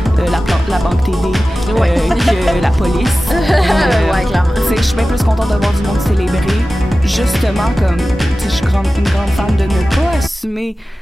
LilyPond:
<<
  \new Staff \with { instrumentName = "Acid bass" } { \time 4/4 \key b \minor \tempo 4 = 140 a16 e'16 b16 b16 cis'16 e'16 a16 e'16 b16 b16 cis'16 e'16 a16 e'16 b16 b16 | cis'16 e'16 a16 e'16 b16 b16 cis'16 e'16 a16 e'16 b16 b16 cis'16 e'16 a16 e'16 | b16 b16 cis'16 e'16 a16 e'16 b16 b16 cis'16 e'16 a16 e'16 b16 b16 cis'16 e'16 | a16 e'16 b16 b16 cis'16 e'16 a16 e'16 b16 b16 cis'16 e'16 a16 e'16 b16 b16 |
cis'16 e'16 a16 e'16 b16 b16 cis'16 e'16 a16 e'16 b16 b16 cis'16 e'16 a16 e'16 | b16 b16 cis'16 e'16 a16 e'16 b16 b16 cis'16 e'16 a16 e'16 b16 b16 cis'16 e'16 | }
  \new Staff \with { instrumentName = "Analog synth pad" } { \time 4/4 \key b \minor << { <fis e' a'>1 | <g g' b'>1~ | <g g' b'>1 | <fis cis' fis'>1~ |
<fis cis' fis'>1 | <e e' g'>1 | } \\ { <cis a>1 | <d b>1~ | <d b>1~ | <d b>1~ |
<d b>1 | <cis g>1 | } >> }
  \new Staff \with { instrumentName = "Analog synth bass" } { \clef bass \time 4/4 \key b \minor r8 a,,16 a,,16 r8 a,,16 fis,,16 r8 a,,16 a,,16 r8 a,,16 a,,16 | r8 g,,16 g,,16 r8 g,,16 d,,16 r8 g,,16 g,,16 r8 g,,16 g,,16 | r8 g,,16 g,,16 r8 g,,16 d,,16 r8 g,,16 g,,16 r8 d,16 g,,16 | r8 b,,16 b,,16 r8 b,,16 a,,16 r8 b,,16 b,,16 r8 b,,16 b,,16 |
r8 b,,16 b,,16 r8 b,,16 a,,16 r8 b,,16 b,,16 r8 b,,16 b,,16 | r8 cis,16 cis,16 r8 cis,16 b,,16 r8 cis,16 cis,16 r8 cis,16 cis,16 | }
  \new DrumStaff \with { instrumentName = "Drums" } \drummode { \time 4/4 <hh bd>16 hh16 hho16 hh16 <hc hh bd>16 hh16 hho16 hh16 <hh bd>16 hh16 hho16 hh16 <hc hh bd>16 hh16 hho16 hh16 | <hh bd>16 hh16 hho16 hh16 <hc hh bd>16 hh16 hho16 hh16 <hh bd>16 hh16 hho16 hh16 <hc hh bd>16 hh16 hho16 hh16 | <hh bd>16 hh16 hho16 hh16 <hc hh bd>16 hh16 hho16 hh16 <hh bd>16 hh16 hho16 hh16 <hc hh bd>16 hh16 hho16 hh16 | <hh bd>16 hh16 hho16 hh16 <hc hh bd>16 hh16 hho16 hh16 <hh bd>16 hh16 hho16 hh16 <hc hh bd>16 hh16 hho16 hh16 |
<hh bd>16 hh16 hho16 hh16 <hc hh bd>16 hh16 hho16 hh16 <hh bd>16 hh16 hho16 hh16 <hc hh bd>16 hh16 hho16 hh16 | <hh bd>16 hh16 hho16 hh16 <hc hh bd>16 hh16 hho16 hh16 <hh bd>16 hh16 hho16 hh16 <hc hh bd>16 hh16 hho16 hh16 | }
>>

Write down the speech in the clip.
euh, la, plan- la banque TD, euh, que la police. Euh, ouais, clairement. tu sais, je suis bien plus contente de voir du monde célébrer. Justement, comme, tu sais, je suis grande, une grande fan de ne pas assumer